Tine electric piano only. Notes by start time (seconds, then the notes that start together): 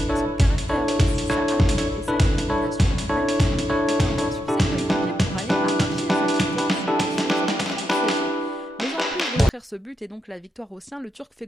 0.09 D4 E4 A4 C#5
0.69 D4 E4 A4 C#5
1.30 D4 E4 A4 C#5
1.78 D4 E4 A4 C#5
2.08 D4 E4 A4 B4
2.50 D4 E4 A4 C#5
3.09 D4 E4 A4 C#5
3.70 D4 E4 A4 C#5
4.18 D4 E4 A4 C#5
4.48 D4 E4 G4 A4
4.90 D4 E4 G4 B4
5.49 D4 E4 G4 B4
6.09 D4 E4 G4 B4
6.58 D4 E4 G4 B4
6.88 D4 E4 G4 A4
7.29 D4 E4 G4 B4
7.89 D4 E4 G4 B4
8.98 D4 E4 G4 B4